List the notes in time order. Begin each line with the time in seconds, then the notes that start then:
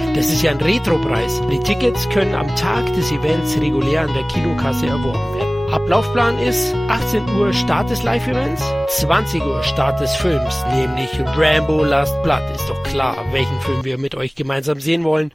Already playing: B1
0.07 D#4 F#4
0.34 B1 E4 G#4
0.61 B1 F#4 A#4
0.87 B1 E4 G#4 B4
1.13 B1 F#4 B4
1.40 B1
1.67 B1 F#4 C#5
1.94 B1 G#4 B4
2.21 B1 D#4 F#4
2.48 B1 E4 G#4
2.73 B1 F#4 A#4
3.02 B1 G#4 B4
3.27 B1 D#4 F#4 B4
3.55 B1
3.82 B1 F#4 C#5
4.08 B1 G#4 B4
4.33 G#1 B3 D#4 G#4
4.61 G#1 F#4 A#4
4.87 G#1 G#4 B4
5.13 G#1 F#4 A#4 C#5
5.39 G#1 G#4 C#5
5.66 G#1 G#4
5.93 G#1 G#4 B4 D#5
6.19 G#1 G#4 B4
6.46 B1 D#4 F#4
6.74 B1 F#4 A#4
6.99 B1 B3 F#4 B4
7.26 B1 A#4 C#5
7.53 B1 F#4 B4
7.79 B1
8.06 B1 D#4 G#4
8.32 B1 D#4 F#4
8.59 C#2 E4 G#4 C#5
8.87 F#4 A#4
8.98 C#2
9.12 C#2 G#4 B4
9.38 C#2 A#4 C#5 D#5
9.65 C#2 G#4 C#5 E5
9.92 C#2
10.20 C#2 G#4 D#5
10.45 C#2 A#4 C#5 F#5
10.72 C#2 E4 G#4
11.00 F#4 A#4
11.13 C#2
11.26 C#2 G#4 B4 E5
11.52 C#2 A#4 C#5
11.77 C#2 G#4 C#5
12.06 C#2
12.32 C#2 G#4 D#5
12.59 F#1 A#4 C#5
12.85 C#4 G#4
13.12 F#4 A#4
13.26 F#1
13.39 F#1 G#4 B4
13.65 F#1 A#4 C#5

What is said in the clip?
Das ist ja ein Retropreis. Die Tickets können am Tag des Events regulär an der Kinokasse erworben werden. Ablaufplan ist 18 Uhr Start des Live-Events, 20 Uhr Start des Films, nämlich Rambo Last Blood. Ist doch klar, welchen Film wir mit euch gemeinsam sehen wollen.